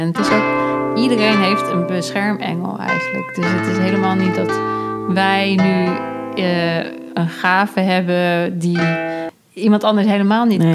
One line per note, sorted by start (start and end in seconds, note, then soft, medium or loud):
0.00 0.30 E3 soft
0.00 0.30 E5 medium
0.15 3.16 C4 soft
0.15 2.98 D4 soft
0.22 2.83 E4 soft
0.22 2.61 G4 soft
0.27 3.46 C3 medium
0.27 2.47 A4 medium
0.27 2.29 C5 medium
1.18 2.39 D6 soft
1.22 2.69 A5 soft
1.22 2.52 C6 soft
1.28 3.03 E5 medium
1.28 2.83 G5 soft
1.33 3.18 D5 medium
2.88 4.86 C5 medium
3.43 6.68 A2 soft
3.43 3.50 A4 medium
3.50 3.58 A4 soft
3.58 3.67 A4 medium
3.67 3.74 A4 soft
3.75 3.80 A4 soft
3.81 3.88 A4 soft
3.88 3.95 A4 soft
3.96 4.03 A4 soft
4.03 4.10 A4 soft
4.11 4.19 A4 soft
4.19 4.25 A4 soft
4.26 4.33 A4 soft
4.33 6.53 A4 soft
4.49 6.85 G4 medium
5.58 8.77 E3 soft
5.58 8.19 E4 soft
5.86 8.03 C4 soft
8.75 9.29 E3 soft
8.75 9.29 G5 soft
8.81 9.29 E5 medium